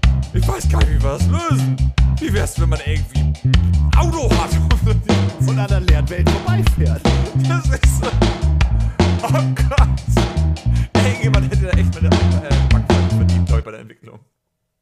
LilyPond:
<<
  \new Staff \with { instrumentName = "Fretless electric bass" } { \clef bass \time 5/4 \key c \dorian \tempo 4 = 154 c,8 r16 a,,8 r16 d,8 r16 a,,8 r16 f,8 r16 c8. c,16 r16 | c,8 r16 f,,8 r16 b,,8 r16 f,,8 r16 d,8 r16 c16 f,8 d,8 | c,8 r16 a,,8 r16 ees,8 r16 a,,8 r16 g,8 r16 c8. c,16 r16 | c,8 r16 ees,8 r16 a,8 r16 ees,8 r16 c,8 r16 c8. c,16 r16 |
c,8 r16 a,,8 r16 d,8 r16 a,,8 r16 f,8 r16 c8. c,16 r16 | c,8 r16 bes,,8 r16 ees,8 r16 bes,,8 r16 g,8 r16 c8. c,16 r16 | f,8 r16 f,8 f,8 r16 c,8 a,16 r16 f,8 a,16 f,8. des,16 r16 | }
  \new DrumStaff \with { instrumentName = "Drums" } \drummode { \time 5/4 <hh bd>8 hh8 hh8 hh8 <hh bd>8 hh8 hh8 hh8 hh8 hh8 | <hh bd>8 hh8 hh8 hh8 hh8 hh8 hh8 hh8 <hh bd>8 hh8 | <hh bd>8 hh8 <hh sn>8 hh8 <hh bd>8 hh8 <hh sn>8 hh8 hh8 hh8 | <hh bd>8 hh8 <hh sn>8 hh8 <hh bd>8 hh8 <hh sn>8 hh8 hh8 hh8 |
<hh bd>8 <hh sn>8 <hh sn>8 hh8 <hh bd>8 hh8 <hh sn>8 hh8 hh8 hh8 | <hh bd>8 hh8 <hh sn>8 hh8 hh8 hh8 <hh sn>8 hh8 <hh bd>8 hh8 | <hh bd>8 hh8 <hh sn>8 hh8 <hh sn>8 <hh bd>8 <hh sn>8 hh8 hh8 hh8 | }
>>